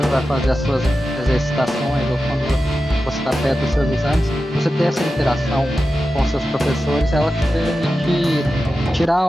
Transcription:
0.00 D2 D5, snare, open hi-hat
0.05 A2 D3 A3 F4
0.24 D3 A3 F4
0.43 C5, muted overdriven electric guitar stroke, kick
0.65 A1 D3 A3 F4
0.84 D5, kick, open hi-hat
1.26 A2 D3 A3 F4, kick
1.65 D2 A2 D3 D5, snare, open hi-hat
1.69 A3 F4
1.88 C2 D3 A3 F4
2.09 A2 D3 A3 F4
2.29 D3 A3 F4
2.46 D2 A2 D3 E5, kick, open hi-hat
2.51 A3 F4
2.90 A2 D3 A3 F4, kick
3.30 D2 A2 D3 A3 D5, snare, open hi-hat, tambourine
3.34 F4
3.52 D3 A3 F4
3.73 muted overdriven electric guitar stroke, kick
3.93 A1 D3 A3 F4
4.10 G4, kick, open hi-hat
4.54 A2 D3 A3 F4
4.94 D2 A2 D3 A3 F4 D5, snare, open hi-hat, tambourine
5.17 C2 D3 A3 F4
5.36 A2 D3 A3 F4
5.51 C5
5.56 D3 A3 F4
5.77 D2 A2 D3 A3 F4 E5, kick, open hi-hat
6.18 A2 D3 A3 F4, kick
6.59 D2 A2 D3 A3 F4 E5, snare, open hi-hat, tambourine
6.79 D3 A3 F4
7.01 muted overdriven electric guitar stroke, kick
7.21 A1 D3 A3 F4
7.41 D5, kick, snare
7.64 snare
7.82 A2 D3 A3 F4 D#5, high tom
7.95 D5
8.04 D#5, high tom
8.19 D2 D5
8.24 A2 D3 A3 F4, mid tom, tambourine
8.43 C2 D3 A3 F4, mid tom
8.64 A2 D3 A3 F4, floor tom
8.85 D3 A3 F4, floor tom

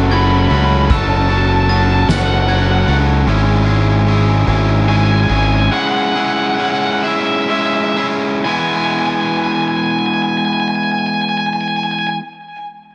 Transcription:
Already playing: F#1 F#2 A3 C#4 F#4 A4 F#5 E6 A6
0.10 C#3 F#3 A3 C#4 F#4 A4 B5 G#6, ride
0.21 B5
0.30 B5
0.37 B5
0.45 B5
0.50 C#2 C#4 F#4 A4 B5, ride
0.61 B5
0.70 B5
0.78 B5
0.85 B5
0.89 F#1 F#3 C#4 F#4 A4 A5 E6, kick, ride
1.00 A5
1.07 A5
1.14 A5
1.23 A5
1.29 C#4 F#4 A4 A5, ride
1.38 A5
1.46 A5
1.53 A5
1.60 A5
1.69 F#3 C#4 F#4 A4 A5 A6, ride
1.77 A5
1.84 A5
1.92 A5
1.99 A5
2.08 F#1 C#4 F#4 A4 F#5, snare, ride
2.16 F#5
2.26 F#5
2.32 F#5
2.39 F#5
2.47 F#3 C#4 F#4 A4 F#5 G#6, ride
2.55 F#5
2.62 F#5
2.71 F#5
2.79 F#5
2.86 C#2 C#4 F#4 A4 F#5, ride
3.27 G#1 G#3 C#4 E4 G#4
3.66 C#4 E4 G#4
4.07 G#3 C#4 E4 G#4
4.47 G#1 C#4 E4 G#4
4.88 G#3 C#4 E4 G#4 G#5
4.96 G#5
5.04 G#5
5.12 G#5
5.20 G#5
5.29 G#1 C#4 E4 G#4 G#5
5.36 G#5
5.44 G#5
5.52 G#5
5.60 G#5
5.72 G#3 C#4 E4 G#4 F#5
5.79 F#5
5.87 F#5
5.94 F#5
6.03 F#5
6.10 F#5
6.15 C#4 E4 G#4 F#5
6.25 F#5
6.31 F#5
6.39 F#5
6.47 F#5
6.54 F#5
6.59 G#3 C#4 E4 G#4 F#5
6.69 F#5
6.78 F#5
6.85 F#5
6.91 F#5
7.00 E5 F#5
7.04 C#4 E4 G#4
7.11 E5
7.19 E5
7.26 E5
7.35 E5
7.42 E5
7.49 G#3 C#4 E4 G#4 E5
7.58 E5
7.66 E5
7.74 E5
7.81 E5
7.89 E5
7.97 C#4 E4 G#4 E5
8.45 E3 G#3 B3 G#5
8.49 E4 G#5
8.59 G#5
8.68 G#5
8.75 G#5
8.84 G#5
8.91 G#5
8.99 G#5
9.06 G#5
9.14 G#5
9.21 G#5
9.29 G#5
9.37 G#5
9.44 G#5
9.52 G#5
9.61 G#5
9.68 G#5
9.77 G#5
9.83 G#5
9.91 G#5
9.99 G#5
10.06 G#5
10.14 G#5
10.22 G#5
10.29 G#5
10.37 G#5
10.45 G#5
10.53 G#5
10.60 G#5
10.68 G#5
10.75 G#5
10.84 G#5
10.92 G#5
10.99 G#5
11.06 G#5
11.14 G#5
11.21 G#5
11.29 G#5
11.37 G#5
11.46 G#5
11.53 G#5
11.61 G#5
11.68 G#5
11.76 G#5
11.83 G#5
11.91 G#5
11.99 G#5
12.07 G#5

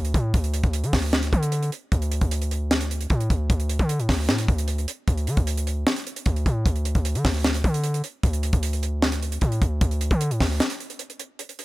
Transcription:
Already playing: D2
0.05 closed hi-hat
0.14 A2, kick, closed hi-hat
0.34 D2, kick, closed hi-hat
0.44 closed hi-hat
0.54 closed hi-hat
0.63 D2, kick, closed hi-hat
0.73 closed hi-hat
0.83 D3, closed hi-hat
0.93 D2, kick, snare, open hi-hat
1.13 snare, hi-hat pedal
1.23 closed hi-hat
1.33 D3, kick, closed hi-hat
1.43 closed hi-hat
1.52 closed hi-hat
1.63 closed hi-hat
1.72 closed hi-hat
1.92 D2, kick, closed hi-hat
2.02 closed hi-hat
2.12 closed hi-hat
2.21 D2, kick, closed hi-hat
2.31 closed hi-hat
2.42 closed hi-hat
2.51 closed hi-hat
2.71 snare
2.81 closed hi-hat
2.91 closed hi-hat
3.01 closed hi-hat
3.10 A2, kick, closed hi-hat
3.20 closed hi-hat
3.30 D2, kick, closed hi-hat
3.50 D2, kick, closed hi-hat
3.60 closed hi-hat
3.69 closed hi-hat
3.79 D3, kick, closed hi-hat
3.89 closed hi-hat
3.99 A2, closed hi-hat
4.09 D2, kick, snare, open hi-hat
4.29 A2, snare, hi-hat pedal
4.38 closed hi-hat
4.48 D2, kick, closed hi-hat
4.58 closed hi-hat
4.68 closed hi-hat
4.78 closed hi-hat
4.88 closed hi-hat
5.08 D2, kick, closed hi-hat
5.18 closed hi-hat
5.27 D3, closed hi-hat
5.37 D2, kick, closed hi-hat
5.47 closed hi-hat
5.57 closed hi-hat
5.67 closed hi-hat
5.87 snare
5.96 closed hi-hat
6.07 closed hi-hat
6.16 closed hi-hat
6.26 D2, kick, closed hi-hat
6.36 closed hi-hat
6.46 A2, kick, closed hi-hat
6.66 D2, kick, closed hi-hat
6.76 closed hi-hat
6.85 closed hi-hat
6.95 D2, kick, closed hi-hat
7.05 closed hi-hat
7.15 D3, closed hi-hat
7.25 D2, kick, snare, open hi-hat
7.44 snare, hi-hat pedal
7.54 closed hi-hat
7.64 D3, kick, closed hi-hat
7.74 closed hi-hat
7.84 closed hi-hat
7.94 closed hi-hat
8.04 closed hi-hat
8.23 D2, kick, closed hi-hat
8.33 closed hi-hat
8.43 closed hi-hat
8.53 D2, kick, closed hi-hat
8.63 closed hi-hat
8.73 closed hi-hat
8.83 closed hi-hat
9.02 snare
9.12 closed hi-hat
9.22 closed hi-hat
9.32 closed hi-hat
9.41 A2, kick, closed hi-hat
9.52 closed hi-hat
9.62 D2, kick, closed hi-hat
9.81 D2, kick, closed hi-hat
9.91 closed hi-hat
10.01 closed hi-hat
10.11 D3, kick, closed hi-hat
10.21 closed hi-hat
10.31 A2, closed hi-hat
10.40 D2, kick, snare, open hi-hat
10.60 snare, hi-hat pedal
10.70 closed hi-hat
10.80 closed hi-hat
10.90 closed hi-hat
10.99 closed hi-hat
11.10 closed hi-hat
11.19 closed hi-hat
11.39 closed hi-hat
11.49 closed hi-hat
11.59 closed hi-hat

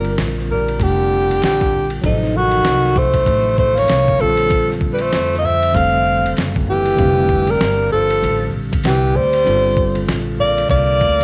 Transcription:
Already playing: G1 D3 G3 C4 F4 A#4
0.04 ride, shaker
0.18 A#1, snare, hi-hat pedal, ride, high conga, shaker
0.38 snare, shaker
0.50 G3 A#4, low conga, shaker
0.68 ride, shaker
0.80 F1 D3 G4, kick, ride, shaker
0.99 shaker
1.11 shaker
1.30 ride, high conga, shaker
1.42 A#1 D3 G4, snare, hi-hat pedal, ride, shaker
1.60 kick, high conga, shaker
1.73 low conga, shaker
1.90 ride, shaker
2.01 A1 C3 F3 F#3 D#4, kick, ride, shaker
2.06 A4
2.22 snare, shaker
2.34 D#3 F#4, high conga, shaker
2.51 ride, shaker
2.65 C2, snare, hi-hat pedal, ride, high conga, shaker
2.84 snare, shaker
2.96 A3 C5, kick, low conga, shaker
3.14 kick, ride, shaker
3.26 A1, kick, ride, shaker
3.47 shaker
3.58 A3 C5, kick, shaker
3.76 A#3 C#5, ride, high conga, shaker
3.88 C2, snare, hi-hat pedal, ride, shaker
4.08 kick, high conga, shaker
4.18 A#1 D3 F3 G3 C4 F4 A4, low conga, shaker
4.22 A4
4.37 ride, shaker
4.50 kick, ride, shaker
4.70 snare, shaker
4.81 kick, high conga, shaker
4.93 G3 B4
4.99 A3 C5, ride, shaker
5.13 F2, snare, hi-hat pedal, ride, high conga, shaker
5.33 snare, shaker
5.38 A#3 D#5
5.44 C4 E5, low conga, shaker
5.63 ride, shaker
5.72 F1 D3 G3 C4 F5, kick, shaker
5.77 A4, ride
5.94 shaker
6.06 shaker
6.24 ride, high conga, shaker
6.36 F#1, snare, hi-hat pedal, ride, shaker
6.56 kick, high conga, shaker
6.68 E3 G4, low conga, shaker
6.85 ride, shaker
6.96 F1 D3 G3 C4 F5, kick, ride, shaker
7.00 G4
7.17 shaker
7.29 kick, high conga, shaker
7.47 G3 A#4, ride, high conga, shaker
7.60 G1, snare, hi-hat pedal, ride, shaker
7.79 shaker
7.91 F3 A4, low conga, shaker
8.10 ride, shaker
8.22 A1, ride, low conga, shaker
8.41 shaker
8.53 A#1, shaker
8.72 kick, ride, high conga, shaker
8.84 C2 E3 G4, snare, hi-hat pedal, ride, shaker
9.03 shaker
9.15 D2 G3 C5, low conga, shaker
9.33 ride, shaker
9.44 G1 D3 G3 C4 F4, ride, shaker
9.48 A4
9.64 shaker
9.77 kick, high conga, shaker
9.95 ride, high conga, shaker
10.07 A#1, snare, hi-hat pedal, ride, shaker
10.27 shaker
10.39 A#3 D5, low conga, shaker
10.58 ride, shaker
10.69 C2 A#3 D5, kick, ride, low conga, shaker
10.89 shaker
11.01 D2, kick, shaker
11.20 high conga, shaker

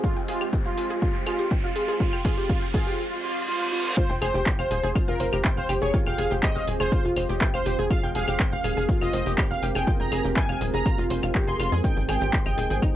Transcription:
Already playing: G#3 C4 F4 G4 C5, riser
0.04 F4, kick, shaker
0.16 G5, shaker
0.28 F4 G#4, open hi-hat
0.41 G4, claves, shaker
0.53 G5, kick, shaker
0.65 F4 F5, shaker
0.77 G#4, open hi-hat
0.90 G#4, shaker
1.01 F4, kick, shaker
1.15 G5, shaker
1.27 F4 G#4, open hi-hat, claves
1.39 G4, shaker
1.51 G5, kick, shaker
1.64 F4 F5, shaker
1.76 G#4, open hi-hat
1.88 G#4, shaker
2.00 F4, kick, shaker
2.13 G5, claves, shaker
2.25 F4 G#4, kick, open hi-hat
2.38 G4, shaker
2.49 F4, kick, shaker
2.62 G5, shaker
2.74 F4 G#4, kick, open hi-hat
2.86 G4, shaker
2.99 F4, reverse cymbal
3.23 F4
3.48 F4
3.72 F4
3.97 G#3 C4 F4 G4 C5 F5, kick, shaker
4.10 F1 G5 G6, shaker
4.22 F1 G#4 C5 G#5, open hi-hat, claves
4.34 F1 G4 G5, shaker
4.46 G5 G6, kick, clap, shaker
4.59 F1 C5 F5 F6, claves, shaker
4.71 D#1 G#4 G#5, open hi-hat
4.83 F1 G#4 G#5, shaker
4.95 F4 F5, kick, claves, shaker
5.08 F1 F4 A#4 F5, shaker
5.20 F1 C5 C6, open hi-hat
5.33 F1 G4 G5, claves, shaker
5.45 G5 G6, kick, clap, shaker
5.57 F1 C5 F5 F6, shaker
5.69 F1 G4 G5, open hi-hat, claves
5.81 F1 G#4 C#5 G#5, shaker
5.94 F4 F5, kick, shaker
6.06 F1 F5 G5 G6, claves, shaker
6.18 F1 G#4 G#5, open hi-hat
6.31 F1 G4 G5, shaker
6.43 D#5 G5 G6, kick, clap, claves, shaker
6.56 F1 F5 F6, shaker
6.68 D#1 G#4 G#5, open hi-hat
6.80 F1 G#4 C5 G#5, claves, shaker
6.92 F4 F5, kick, shaker
7.04 F1 F4 F5, shaker
7.17 F1 C5 C6, open hi-hat, claves
7.29 F1 G4 G5, shaker
7.41 G5 G6, kick, clap, shaker
7.54 F1 C5 F5 F6, claves, shaker
7.66 F1 G4 G5, open hi-hat
7.79 F1 G#4 G#5, shaker
7.90 F4 A#4 F5, kick, claves, shaker
8.03 F1 G5 G6, shaker
8.15 F1 G#4 F5 G#5, open hi-hat
8.27 F1 G4 G5, claves, shaker
8.40 G5 G6, kick, clap, shaker
8.51 F1 F5 F6, shaker
8.64 D#1 G#4 G#5, open hi-hat, claves
8.77 F1 G#4 G#5, shaker
8.89 F4 F5, kick, shaker
9.01 F1 F4 D#5 F5, claves, shaker
9.13 F1 C5 C6, open hi-hat
9.26 F1 G4 G5, shaker
9.38 G5 G6, kick, clap, claves, shaker
9.51 F1 F5 F6, shaker
9.63 F1 G4 G5, open hi-hat
9.75 F1 G#4 G5 G#5, claves, shaker
9.87 F4 F5, kick, shaker
10.00 F1 G5 A#5 G6, shaker
10.12 F1 G#4 G#5, open hi-hat, claves
10.24 F1 G4 G5, shaker
10.36 G5 G#5 G6, kick, clap, shaker
10.49 F1 F5 F6, claves, shaker
10.61 D#1 G#4 G#5, open hi-hat
10.74 F1 G#4 G#5 A#5, shaker
10.86 F4 F5, kick, claves, shaker
10.98 F1 F4 F5, shaker
11.10 F1 C5 C6, open hi-hat
11.23 F1 F4 F5, claves, shaker
11.34 G4 G5, kick, clap, shaker
11.47 F1 G#4 G#5 C6, shaker
11.59 F1 F4 F5, open hi-hat, claves
11.72 F2 G#4 G#5, shaker
11.84 D#4 G4 C5 D#5 G5, kick, shaker
11.97 G#1 G5 G6, shaker
12.08 G#1 G#4 G5 G#5, open hi-hat, claves
12.21 G#1 G4 G5, shaker
12.33 G5 G6, kick, clap, shaker
12.46 G#1 D#5 G5 D#6, claves, shaker
12.58 D#1 G#4 G#5, open hi-hat
12.70 G#1 G#4 G#5, shaker
12.82 D#4 D#5, kick, claves, shaker

